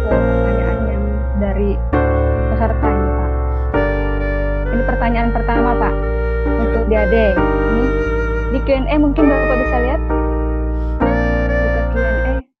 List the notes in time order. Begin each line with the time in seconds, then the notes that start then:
Already playing: C4 G#4 A#4 C5
0.10 A#1 A#2 F3 C#4 A#4 C5
0.79 C2
1.46 A#1
1.92 D2 A2 D4 F#4 C5
2.38 C2
2.82 D4 F#4 A4
3.73 G1 G2 D3 D4 G4 A#4 D5
4.19 D5
4.65 C5
5.11 A#4
5.55 D4 G4 A#4
6.00 A#1 A#4
6.45 D4 G4 A#4
6.94 C5
7.36 G1 G2 G3 D#4 G4 A#4
8.05 A1
8.74 G1
9.18 D#4 G4 A4 D#5
9.65 A#1
10.09 D#4 G4 A#4
11.00 A#1 A#2 F3 C4 D4 A#4 D5
11.49 D5
11.95 C5
12.33 C5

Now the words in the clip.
ke pertanyaan yang dari peserta ini, Pak. Ini pertanyaan pertama, Pak. Ya. Untuk Diade. Ini di Q&A mungkin Bapak bisa lihat. Buka Q&A.